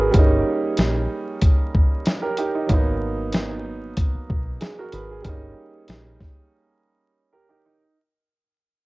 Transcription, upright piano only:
Already playing: B3 D#4 F#4 A#4 B4
0.00 G#4
0.11 G3 A#3
0.16 C#4 D#4
2.22 G4 A#4
2.38 D#4 G4
2.55 D#4
2.67 F#3 A#3
2.71 B3 D#4
4.61 G#4
4.78 F#4 A#4
4.93 G#4 B4
5.11 G#4
5.22 G3 A#3
5.27 C#4 D#4
7.33 G4 A#4
7.49 D#4 G4
7.66 D#4

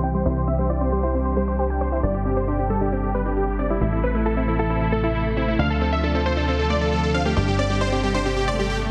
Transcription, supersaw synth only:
0.03 G5
0.14 C5
0.25 C5
0.37 C5
0.48 E5
0.59 C5
0.70 D5
0.81 C5
0.92 C5
1.03 C5
1.14 C5
1.25 C5
1.37 C5
1.48 C5
1.59 C5
1.81 C5
1.92 C5
2.03 D5
2.14 G4
2.26 G4
2.37 C5
2.48 G4
2.59 G4
2.70 A4
2.81 G4
2.92 G4
3.03 G4
3.15 B4
3.26 G4
3.37 G4
3.48 G4
3.59 D5
3.70 E4
3.81 E4
3.93 E4
4.04 B4
4.15 E4
4.26 A4
4.37 E4
4.48 E4
4.59 A4
4.70 E4
4.81 E4
4.92 A4
5.04 E4
5.15 E4
5.37 E4
5.48 E4
5.59 F5
5.70 A4
5.81 A4
5.93 E5
6.04 A4
6.15 A4
6.26 C5
6.37 A4
6.48 A4
6.59 A4
6.70 D5
6.81 A4
6.92 A4
7.03 A4
7.14 F5
7.25 G4
7.37 G4
7.48 G4
7.59 D5
7.70 G4
7.81 C5
7.92 G4
8.03 G4
8.14 C5
8.25 G4
8.37 G4
8.48 D5
8.59 G4
8.70 G4

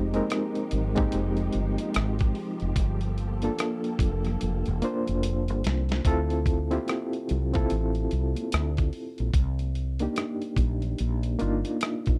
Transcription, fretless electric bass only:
Already playing: F1
0.73 G#1
1.14 F1
1.55 G1
1.96 G#1
2.62 F1
2.77 G1
4.00 F1
4.42 F1
4.68 E1
5.09 F1
5.50 G1
5.66 C2
6.06 D2
7.31 C2
7.72 A1
8.12 C2
8.54 D2
9.20 A#1
9.35 C2
10.58 A#1
11.00 A#1
11.42 G1
12.08 A#1

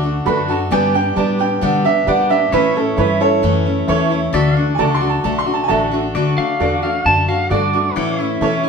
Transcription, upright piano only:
Already playing: D6
0.26 B5
0.50 A5
0.72 G#5
0.95 G5
1.17 A5
1.40 G5
1.63 F#5
1.85 E5
2.08 F#5
2.30 E5
2.54 B4
2.77 A4
2.99 B4
3.21 A4 C#5
4.75 G#5
4.79 A5
4.94 C6
5.10 A5
5.24 A5
5.38 C6
5.54 A5
5.64 G#5
5.68 A5

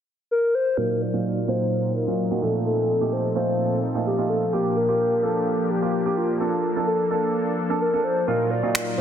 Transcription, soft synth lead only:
0.31 A#4
0.55 C5
0.79 A#4
1.02 D5
1.49 C5
1.96 A#4
2.43 A4
2.66 A4
3.13 C5
3.36 C5
4.06 G4
4.30 A4
4.53 G4
4.77 A#4
5.24 A4
5.71 G4
6.17 F4
6.41 F4
6.87 A4
7.11 A4
7.81 A#4
8.04 C5
8.27 A#4
8.51 D5

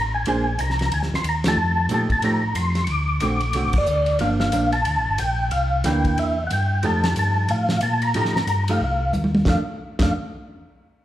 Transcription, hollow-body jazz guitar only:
0.27 A#3 D4 G#4 C5
1.45 F3 A3 D#4 G4
1.91 F3 A3 D#4 G4
2.24 F3 A3 D#4 G4
3.22 D3 A3 C4 F#4
3.54 D3 A3 C4 F#4
4.21 F3 A#3 D4
4.52 F3 A#3 D4
5.85 E3 A#3 D4
6.83 F3 A3 D#4 G4
8.15 F3 A3 D#4 G4
8.69 F3 A3 D#4 G4
9.47 D#3 A3 D4
10.00 D#3 A3 D4

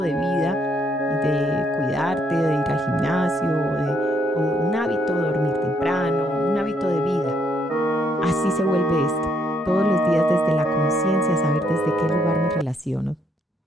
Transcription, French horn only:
0.02 C#4
0.51 C#4
1.00 C#4
1.49 C#4
1.96 C#4
2.44 C#4
2.93 C#4
3.40 C#4
3.87 D#4
4.36 D#4
4.83 D#4
5.30 D#4
5.78 C#4
6.27 C#4
6.74 C#4
7.21 C#4
7.70 A#3
8.18 A#3
8.64 A#3
9.15 A#3
9.66 A#3
10.14 A#3
10.63 A#3
11.12 A#3
11.61 G#3
12.09 G#3

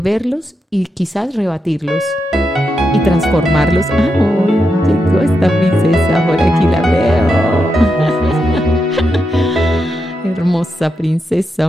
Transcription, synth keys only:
2.34 C#4 E4 G#4 B4
2.68 C#4 E4 G#4 C#5
3.92 C#4 E4 G#4 C#5
4.14 C#4 E4 F#4 A4
4.48 C#4 E4 F#4 A4
5.72 C#4 E4 F#4 G#4
5.95 B3 E4 G#4 B4
6.29 B3 E4 G#4 B4
7.53 B3 E4 G#4 B4
7.75 B3 D#4 F#4 B4
8.09 B3 D#4 F#4 B4
9.33 B3 D#4 F#4 B4
9.56 B3 E4 G#4 B4

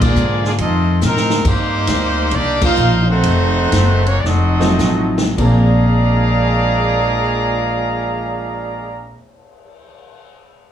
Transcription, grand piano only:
4.59 F3 F#3 A3 C4 D#4
5.37 A#2 A#3 C4 D4 G#4

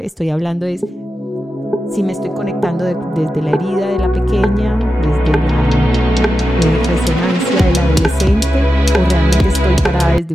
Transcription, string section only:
0.36 C#3
0.67 E4
0.73 G#3
1.11 B4
3.99 B2
4.15 C#4
4.25 A3
4.71 D#4
7.59 C#3
7.85 G#3
8.03 E4

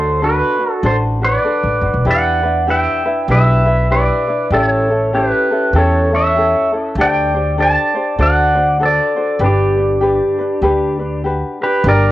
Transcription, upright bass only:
Already playing: D2
0.83 A1
1.64 A1
1.81 F#1
1.94 E1
2.05 E2
3.28 B1
4.51 A1
5.73 E2
6.95 D2
8.19 D2
9.39 G1
10.62 D2
11.84 G1

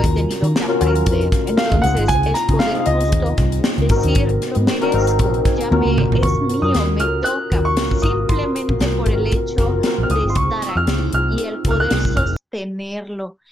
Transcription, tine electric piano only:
Already playing: C#4 F4 F#4 A#4
0.68 C#4 F4 F#4 A#4
0.79 C#4 F4 F#4 A4
0.87 A#4
1.83 C4 D#4 F4 G#4
2.49 C4 D#4 F4 G#4
2.74 C4 D#4 F4 G#4
3.90 B3 D#4 F#4 A#4
3.96 C4
4.81 C4 D#4 F#4 A#4
4.93 C4 D#4 F#4 A#4
5.46 G#5
5.71 C#4 F4 F#4 A#4 A#5
6.23 C#4 F4 F#4 A#4
6.63 C#4 F4 F#4 A#4
7.00 C#4 F4 F#4 A4
7.07 A#4
7.52 C#4 F4 F#4 A#4
7.79 C#4 F4 F#4 A#4
8.03 B3 F4 F#4 A#4
8.09 C4
8.69 C4 F4 F#4 A#4
9.07 C4 F4 F#4 G#4
9.14 A#4
9.59 C4 F4 F#4 A#4
9.85 C4 F4 F#4 A#4
10.11 C4 D#4 E4 G#4
10.18 F4
10.76 C4 D#4 F4 G#4
11.14 C4 D#4 F4 G#4
11.65 C4 D#4 F4 A#4
11.91 C4 D#4 F4 G#4

